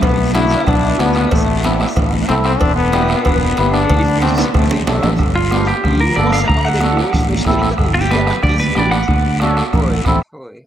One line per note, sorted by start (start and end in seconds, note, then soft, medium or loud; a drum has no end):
0.01 0.54 B1 loud
0.01 0.32 B3 loud
0.01 bombo low medium
0.01 bombo rim medium
0.01 cowbell loud
0.01 high conga soft
0.01 long guiro medium
0.18 high conga medium
0.33 0.57 B3 medium
0.33 0.57 D4 medium
0.33 0.64 E4 loud
0.33 0.57 F#4 medium
0.33 bombo rim medium
0.33 cowbell medium
0.33 high conga loud
0.33 short guiro medium
0.50 bombo rim medium
0.50 short guiro medium
0.66 0.93 B1 medium
0.66 1.02 D4 loud
0.66 bombo low medium
0.66 bombo rim medium
0.66 cowbell medium
0.66 high conga soft
0.66 low conga medium
0.66 long guiro medium
0.98 1.25 D2 medium
0.98 1.21 B3 medium
0.98 1.32 B3 loud
0.98 1.21 D4 medium
0.98 1.22 F#4 medium
0.98 bombo rim medium
0.98 cowbell medium
0.98 high conga medium
0.98 low timbale medium
0.98 short guiro medium
1.15 bombo rim medium
1.15 short guiro medium
1.31 1.84 A1 medium
1.31 1.77 A3 medium
1.31 bombo low medium
1.31 bombo rim medium
1.31 cowbell loud
1.31 high conga soft
1.31 long guiro medium
1.63 1.86 C4 medium
1.63 1.87 E4 medium
1.63 1.87 A4 medium
1.63 bombo rim medium
1.63 cowbell medium
1.63 high conga loud
1.63 short guiro medium
1.80 bombo rim medium
1.80 short guiro medium
1.96 2.22 A1 medium
1.96 bombo low medium
1.96 bombo rim medium
1.96 cowbell medium
1.96 high conga soft
1.96 low conga medium
1.96 long guiro medium
2.12 high conga medium
2.28 2.55 C2 medium
2.28 2.36 C4 loud
2.28 2.51 C4 medium
2.28 2.52 E4 medium
2.28 2.52 A4 loud
2.28 bombo rim medium
2.28 cowbell medium
2.28 high conga medium
2.28 short guiro medium
2.44 2.61 C4 loud
2.44 bombo rim medium
2.44 short guiro medium
2.60 3.13 E1 loud
2.60 2.76 D4 loud
2.60 bombo low medium
2.60 bombo rim medium
2.60 cowbell loud
2.60 high conga soft
2.60 long guiro medium
2.76 3.22 B3 loud
2.92 3.15 B3 medium
2.92 3.16 E4 medium
2.92 3.16 G4 medium
2.92 bombo rim loud
2.92 cowbell medium
2.92 high conga loud
2.92 short guiro medium
3.09 bombo rim medium
3.09 short guiro medium
3.24 3.52 E1 medium
3.24 3.70 B3 medium
3.24 bombo low medium
3.24 bombo rim medium
3.24 cowbell medium
3.24 high conga soft
3.24 low conga medium
3.24 long guiro medium
3.57 3.84 G1 medium
3.57 3.81 B3 medium
3.57 3.81 E4 medium
3.57 3.81 G4 medium
3.57 bombo rim medium
3.57 cowbell medium
3.57 high conga medium
3.57 short guiro medium
3.71 4.18 D4 loud
3.71 bombo rim loud
3.71 short guiro medium
3.89 4.42 D2 medium
3.89 bombo low medium
3.89 bombo rim medium
3.89 cowbell loud
3.89 high conga soft
3.89 low conga medium
3.89 long guiro medium
4.21 4.44 A3 medium
4.21 4.37 C4 loud
4.21 4.45 D4 medium
4.21 4.45 F#4 medium
4.21 bombo rim loud
4.21 cowbell medium
4.21 high conga medium
4.21 short guiro medium
4.37 4.53 B3 medium
4.37 bombo rim medium
4.37 high conga loud
4.37 high timbale loud
4.37 short guiro medium
4.54 4.81 D2 loud
4.54 4.88 A3 medium
4.54 bombo low medium
4.54 bombo rim medium
4.54 cowbell medium
4.54 low conga medium
4.54 long guiro medium
4.71 low conga medium
4.71 low timbale loud
4.86 5.02 B1 medium
4.86 5.11 F#3 medium
4.86 5.10 A3 medium
4.86 5.10 D4 medium
4.86 5.10 A4 medium
4.86 bombo rim medium
4.86 cowbell medium
4.86 low conga loud
4.86 low timbale loud
4.86 short guiro medium
5.03 5.18 A1 medium
5.03 bombo rim medium
5.03 low conga loud
5.03 low timbale loud
5.03 short guiro medium
5.19 5.71 G1 loud
5.19 bombo low medium
5.19 bombo rim medium
5.19 high conga soft
5.19 long guiro medium
5.35 5.67 F4 loud
5.51 5.74 B3 medium
5.51 5.75 D4 medium
5.51 5.75 G4 medium
5.51 bombo rim medium
5.51 high conga loud
5.51 short guiro medium
5.67 5.99 G4 medium
5.67 bombo rim medium
5.67 short guiro medium
5.84 6.11 D2 loud
5.84 bombo low medium
5.84 bombo rim medium
5.84 high conga soft
5.84 low conga medium
5.84 long guiro medium
6.01 6.16 A#4 medium
6.16 6.43 G1 medium
6.16 6.39 B3 medium
6.16 6.40 D4 medium
6.16 6.40 A4 medium
6.16 6.32 D5 medium
6.16 bombo rim medium
6.16 high conga medium
6.16 low conga medium
6.16 short guiro medium
6.32 6.47 F5 medium
6.32 bombo rim medium
6.32 short guiro medium
6.48 7.01 D2 loud
6.48 6.64 A#5 loud
6.48 bombo low medium
6.48 bombo rim medium
6.48 high conga soft
6.48 long guiro medium
6.65 7.28 F#5 loud
6.81 7.04 D4 medium
6.81 7.04 F#4 medium
6.81 7.05 A4 medium
6.81 bombo rim medium
6.81 high conga loud
6.81 short guiro medium
6.97 bombo rim medium
6.97 short guiro medium
7.13 7.40 A1 loud
7.13 bombo low medium
7.13 bombo rim medium
7.13 high conga soft
7.13 low conga medium
7.13 long guiro medium
7.30 high conga medium
7.45 7.72 A1 medium
7.45 7.69 C4 loud
7.45 7.69 E4 medium
7.45 7.69 A4 loud
7.45 bombo low medium
7.45 bombo rim medium
7.45 high conga medium
7.45 short guiro medium
7.62 bombo rim medium
7.62 short guiro medium
7.78 8.31 G1 loud
7.78 bombo low medium
7.78 bombo rim medium
7.78 high conga soft
7.78 long guiro medium
7.94 8.10 G4 loud
7.94 high conga medium
8.11 8.34 D4 medium
8.11 8.34 G4 medium
8.11 8.43 B4 medium
8.11 8.34 B4 medium
8.11 bombo rim medium
8.11 high conga loud
8.11 short guiro medium
8.27 bombo rim medium
8.27 short guiro medium
8.43 8.69 D2 loud
8.43 8.59 D5 medium
8.43 bombo low medium
8.43 bombo rim medium
8.43 high conga soft
8.43 low conga medium
8.43 long guiro medium
8.59 8.77 B4 medium
8.59 high conga medium
8.75 9.02 A1 loud
8.75 8.98 D4 medium
8.75 8.99 G4 medium
8.75 8.99 B4 medium
8.75 8.91 D5 medium
8.75 bombo rim medium
8.75 high conga medium
8.75 low conga medium
8.75 short guiro medium
8.91 9.55 F#5 loud
8.91 bombo rim medium
8.91 short guiro medium
9.08 9.60 D2 loud
9.08 bombo low medium
9.08 bombo rim medium
9.08 high conga soft
9.08 long guiro medium
9.40 9.64 D4 medium
9.40 9.64 F#4 medium
9.40 9.64 A4 loud
9.40 bombo rim loud
9.40 high conga loud
9.40 short guiro medium
9.57 bombo rim medium
9.57 short guiro medium
9.73 9.99 A1 loud
9.73 bombo low medium
9.73 bombo rim medium
9.73 high conga soft
9.73 low conga medium
9.73 long guiro medium
10.05 10.23 A1 medium
10.05 10.23 C4 loud
10.05 10.23 E4 medium
10.05 10.23 A4 loud
10.05 bombo low medium
10.05 bombo rim medium
10.05 high conga medium
10.05 low conga medium
10.05 short guiro medium